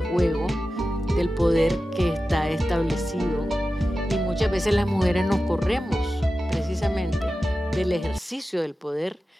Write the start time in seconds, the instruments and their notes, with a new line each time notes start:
Already playing: steel-string acoustic guitar F#3 A3 C#4, synth keys A3 D4 A4 F#5, electric slide guitar B4
0.05 clean electric guitar A4
0.18 analog synth bass A1, steel-string acoustic guitar C#4, electric slide guitar A4, kick, closed hi-hat
0.35 clean electric guitar B4
0.48 electric slide guitar G4, clean electric guitar A4, snare, closed hi-hat
0.76 analog synth bass G1, steel-string acoustic guitar G2, synth keys A#3 D4 G4, clean electric guitar A#4, closed hi-hat
1.08 steel-string acoustic guitar G2, electric slide guitar A4, clean electric guitar A#4, kick, closed hi-hat
1.40 steel-string acoustic guitar A#3, kick, closed hi-hat
1.56 clean electric guitar A4, electric slide guitar C#5
1.69 steel-string acoustic guitar D4, snare, closed hi-hat
1.99 analog synth bass A#1, steel-string acoustic guitar A#3, clean electric guitar G4, electric slide guitar D5, kick, closed hi-hat
2.29 steel-string acoustic guitar G3, electric slide guitar D5, kick, closed hi-hat
2.60 analog synth bass A1, steel-string acoustic guitar D4, clean electric guitar A4, electric slide guitar A#4, kick, closed hi-hat
2.90 steel-string acoustic guitar G3, electric slide guitar A#4, snare, closed hi-hat
3.18 analog synth bass F#1, synth keys A#3 D4 G4, steel-string acoustic guitar D4, clean electric guitar A4, closed hi-hat
3.23 synth keys D5
3.51 analog synth bass G1, steel-string acoustic guitar G2, clean electric guitar A#4, electric slide guitar D5, closed hi-hat
3.81 steel-string acoustic guitar A#3, kick, closed hi-hat
3.97 clean electric guitar A4, electric slide guitar D5
4.10 steel-string acoustic guitar D4, electric slide guitar E5, snare, closed hi-hat
4.40 analog synth bass G1, steel-string acoustic guitar A#3, clean electric guitar G4, electric slide guitar D5, kick, closed hi-hat
4.71 analog synth bass G2, steel-string acoustic guitar G3, electric slide guitar D5, kick, closed hi-hat
4.88 clean electric guitar A4, snare
5.01 analog synth bass E2, steel-string acoustic guitar D4, electric slide guitar D5, kick, closed hi-hat
5.18 clean electric guitar A#4
5.31 analog synth bass D2, steel-string acoustic guitar G3, synth keys A#3 D4 G4 D5, clean electric guitar A#4, snare, closed hi-hat
5.62 analog synth bass C#2, steel-string acoustic guitar D4, clean electric guitar D5, kick, closed hi-hat
5.90 analog synth bass D2, synth keys A3 D4 F#4, clean electric guitar B4, electric slide guitar F#5, kick, closed hi-hat
5.95 synth keys A4
6.22 steel-string acoustic guitar A3, electric slide guitar E5, kick, closed hi-hat
6.39 clean electric guitar A4
6.52 steel-string acoustic guitar C#4, snare, closed hi-hat
6.82 analog synth bass C#2, steel-string acoustic guitar A3, clean electric guitar F#4, electric slide guitar E5, kick, closed hi-hat
7.12 steel-string acoustic guitar F#3, electric slide guitar D5, kick, closed hi-hat
7.21 electric slide guitar E5
7.28 electric slide guitar D5
7.42 analog synth bass D2, clean electric guitar A4, electric slide guitar D5, kick, closed hi-hat
7.73 steel-string acoustic guitar F#3, snare, closed hi-hat
8.03 analog synth bass C#2, clean electric guitar A4, closed hi-hat